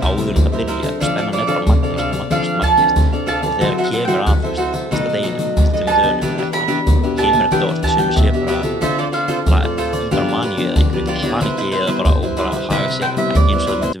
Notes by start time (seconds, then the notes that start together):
Already playing: C3
0.01 E4 A#4 C5 E5, pandeiro, surdo
0.18 G3 A#3 E4, pandeiro, shaker
0.36 G2, pandeiro, shaker, surdo
0.52 G3 A#3 E4 A#4 C5 E5, pandeiro, shaker
0.67 E4 A#4 C5 E5, pandeiro, shaker
0.82 C4 D4 A4 A#4 C5 E5, pandeiro, shaker
1.00 F3 D4 A4 D5 F5, pandeiro, shaker, surdo
1.18 D4 A4 D5 F5, pandeiro, shaker
1.32 D4 A4 D5 F5, pandeiro, shaker
1.47 C4 D4 A4 D5 F5, pandeiro, shaker
1.66 C3, pandeiro, shaker, surdo
1.83 C4 D4 A4 D5 F5, pandeiro, shaker
1.97 D4 A4 D5 F5, pandeiro
2.12 A4 D5 F5, pandeiro, shaker
2.30 F3 C4 D4 A4 D5 F5, pandeiro, shaker, surdo
2.48 pandeiro, shaker
2.62 D4 A4 D5 F5 A5, pandeiro, shaker, surdo
2.78 C4 D4 A4, pandeiro, shaker
2.96 C3, pandeiro, shaker, surdo
3.12 C4 D4 A4 D5 F5, pandeiro, shaker
3.26 D4 A4 D5 F5 A5, pandeiro
3.42 C4 E4 A4 D5 F5, pandeiro, shaker
3.60 F#3 F#4 A4 C5 E5, pandeiro, shaker, surdo
3.78 F#4 A4 C5 E5, pandeiro, shaker
3.84 F#5
3.93 F#4 A4 C5 E5, pandeiro, shaker
4.05 C4 E4 F#4 A4 C5 E5 G5, pandeiro, shaker
4.26 F#3 F#5, pandeiro, shaker, surdo
4.43 C4 E4 A4 C5 E5, pandeiro, shaker
4.57 F#4 A4 C5 E5, pandeiro
4.73 A4 C5 E5, pandeiro, shaker
4.91 B2 F#3 A3 D#4 A4 B4 D#5, pandeiro, shaker, surdo
5.09 pandeiro, shaker
5.23 D#4 A4 B4 D#5, pandeiro, shaker
5.39 F#3 A3 D#4, pandeiro, shaker
5.57 F#2, pandeiro, shaker, surdo
5.73 F#3 A3 D#4 A4 B4 D#5, pandeiro, shaker
5.87 D#4 A4 B4 D#5 A5, pandeiro, shaker
6.03 B3 D4 G4 A4 B4 D#5, pandeiro, shaker
6.21 E3 D4 G4 B4 E5, pandeiro, shaker, surdo
6.38 D4 G4 B4 E5, pandeiro, shaker
6.52 D4 G4 B4 E5 B5, pandeiro, shaker
6.68 B3 D4 G4 B4 E5, pandeiro, shaker
6.86 B2, pandeiro, shaker, surdo
7.03 B3 D4 G4 B4 E5, pandeiro, shaker
7.17 D4 G4 B4 E5 A5, pandeiro, shaker
7.33 G4 B4 E5, pandeiro, shaker
7.51 E3 B3 D4 G4 B4 E5 G5, pandeiro, shaker, surdo
7.69 pandeiro, shaker
7.82 D4 G4 B4 E5 A5, pandeiro, shaker, surdo
7.98 B3 D4 G4 G5, pandeiro, shaker
8.16 B2 E5, pandeiro, shaker, surdo
8.33 B3 D4 G4 B4 E5, pandeiro, shaker
8.47 D4 G4 B4 E5, pandeiro, shaker
8.62 C4 F4 G4 A4 B4 E5, pandeiro, shaker
8.81 D3 F4 A4 C5 D5 E5, pandeiro, shaker, surdo
8.98 F4 A4 C5 D5, pandeiro, shaker
9.12 F4 A4 C5 D5 F5, pandeiro
9.28 C4 F4 A4 C5 D5, pandeiro, shaker
9.46 A2, pandeiro, shaker, surdo
9.63 C4 F4 A4 C5 D5, pandeiro, shaker
9.77 F4 A4 C5 D5, pandeiro, shaker
9.93 A4 C5 D5, pandeiro, shaker
10.11 G2 F3 B3 D4 F4 G4 B4 D5, pandeiro, shaker, surdo
10.28 pandeiro, shaker
10.42 F4 G4 B4 D5, pandeiro
10.58 F3 B3 D4, pandeiro, shaker
10.76 D3, pandeiro, shaker, surdo
10.92 F3 B3 D4 G4 B4 D5, pandeiro, shaker
11.07 F4 G4 B4 D5, pandeiro
11.22 G3 B3 E4 G4 B4 D5, pandeiro, shaker
11.41 C3 E4 B4 C5 E5, pandeiro, shaker, surdo
11.57 E4 B4 C5 E5, pandeiro, shaker
11.72 E4 B4 C5 E5, pandeiro
11.87 G3 B3 E4 B4 C5 E5, pandeiro, shaker
12.05 G2, pandeiro, shaker, surdo
12.22 G3 E4 B4 C5 E5, pandeiro, shaker
12.37 E4 B4 C5 E5, pandeiro, shaker
12.52 B4 C5 E5, pandeiro, shaker
12.70 C3 G3 E4 B4 C5 E5, pandeiro, shaker, surdo
12.88 pandeiro, shaker
13.02 E4 B4 C5 E5 G5, pandeiro, shaker
13.17 G3 B3 E4 E5, pandeiro, shaker
13.35 G2 D5, pandeiro, shaker, surdo
13.51 G3 B3 E4 B4 C5 E5, pandeiro, shaker
13.66 E4 B4 C5 E5, pandeiro, shaker
13.81 G3 B3 E4 B4 C5 E5, pandeiro, shaker